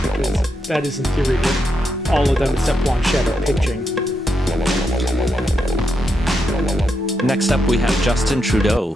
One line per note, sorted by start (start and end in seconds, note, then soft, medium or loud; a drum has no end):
0.00 0.43 G1 loud
0.00 8.77 G3 medium
0.00 8.77 E4 medium
0.00 5.46 F#4 medium
0.00 cross-stick medium
0.00 closed hi-hat medium
0.00 sub drop medium
0.15 cross-stick soft
0.24 closed hi-hat medium
0.35 kick loud
0.44 cross-stick medium
0.44 closed hi-hat medium
0.64 closed hi-hat medium
0.75 cross-stick medium
0.84 closed hi-hat medium
1.05 1.23 F#1 loud
1.05 closed hi-hat medium
1.25 1.84 E1 loud
1.25 open hi-hat medium
1.45 snare loud
1.45 clap loud
1.45 closed hi-hat medium
1.56 cross-stick medium
1.65 closed hi-hat medium
1.85 closed hi-hat medium
2.05 2.24 G1 loud
2.05 kick medium
2.05 closed hi-hat medium
2.16 cross-stick medium
2.25 2.55 E1 loud
2.25 kick loud
2.25 closed hi-hat medium
2.36 cross-stick medium
2.46 closed hi-hat soft
2.56 3.15 E1 loud
2.66 closed hi-hat medium
2.86 kick medium
2.86 open hi-hat medium
3.06 snare loud
3.06 clap medium
3.06 closed hi-hat medium
3.17 3.25 E1 loud
3.26 3.65 G1 loud
3.26 cross-stick medium
3.26 closed hi-hat soft
3.37 cross-stick medium
3.46 closed hi-hat medium
3.57 kick loud
3.66 cross-stick medium
3.66 closed hi-hat medium
3.87 closed hi-hat medium
3.97 cross-stick medium
4.07 closed hi-hat soft
4.27 4.45 F#1 loud
4.27 closed hi-hat medium
4.47 4.86 E1 loud
4.47 open hi-hat medium
4.67 snare loud
4.67 clap medium
4.67 closed hi-hat medium
4.78 cross-stick medium
4.87 5.46 B1 loud
4.87 closed hi-hat soft
5.07 closed hi-hat medium
5.27 kick medium
5.27 closed hi-hat medium
5.38 cross-stick medium
5.48 5.77 E1 medium
5.48 8.77 A4 medium
5.48 kick loud
5.48 closed hi-hat medium
5.58 cross-stick medium
5.68 closed hi-hat soft
5.79 6.37 E1 loud
5.88 closed hi-hat medium
6.08 kick medium
6.08 open hi-hat medium
6.28 snare loud
6.28 clap medium
6.28 closed hi-hat medium
6.39 6.47 E1 loud
6.48 6.87 G1 medium
6.48 cross-stick medium
6.48 closed hi-hat medium
6.59 cross-stick medium
6.68 closed hi-hat medium
6.79 kick loud
6.89 cross-stick medium
6.89 closed hi-hat medium
7.09 closed hi-hat medium
7.20 cross-stick medium
7.29 closed hi-hat medium
7.49 7.68 F#1 loud
7.49 closed hi-hat medium
7.69 8.28 E1 medium
7.69 open hi-hat loud
7.89 snare loud
7.89 clap medium
7.89 closed hi-hat medium
8.00 cross-stick medium
8.09 closed hi-hat medium
8.29 closed hi-hat medium
8.50 8.68 G1 medium
8.50 kick medium
8.50 closed hi-hat medium
8.60 cross-stick medium
8.70 8.77 E1 loud
8.70 kick loud
8.70 closed hi-hat medium